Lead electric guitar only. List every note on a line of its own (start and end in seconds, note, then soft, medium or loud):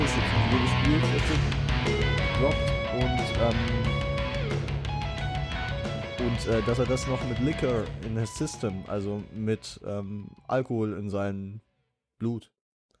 1.86 2.01 G#4 medium
2.01 2.18 B4 medium
2.18 2.83 C#5 loud
2.88 3.03 E5 medium
3.06 3.20 F#5 medium
3.22 3.37 C#5 medium
3.38 3.85 B4 medium
3.87 4.51 C#5 loud
4.89 5.04 G#5 loud
5.05 5.21 E5 medium
5.21 5.38 F#5 medium
5.38 5.55 E5 medium
5.55 5.70 F#5 medium
5.72 5.88 C#5 loud
5.88 6.03 E5 medium
6.04 6.20 C#5 medium
6.22 6.37 E5 medium
6.37 6.54 B4 medium
6.54 6.70 C#5 medium
6.72 6.87 B4 loud
6.89 7.20 C#5 medium
7.22 7.86 E5 medium
8.24 8.38 B5 medium
8.42 8.55 G#5 medium
8.59 8.73 F#5 medium
8.73 8.87 E5 medium
8.87 9.03 C#5 medium
9.07 9.21 B4 medium
9.23 9.54 C#5 loud
9.90 10.07 C#6 loud
10.07 10.21 B5 medium
10.23 10.40 G#5 medium
10.40 10.55 G5 medium
10.56 10.71 F#5 medium
10.74 10.88 E5 medium
10.89 11.20 C#5 medium
11.21 11.86 C#5 medium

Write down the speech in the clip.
ist jetzt nicht jedes Spiel 40 gedroppt und ähm, und äh, dass er das noch mit Liquor in his system, also mit ähm, Alkohol in seinem Blut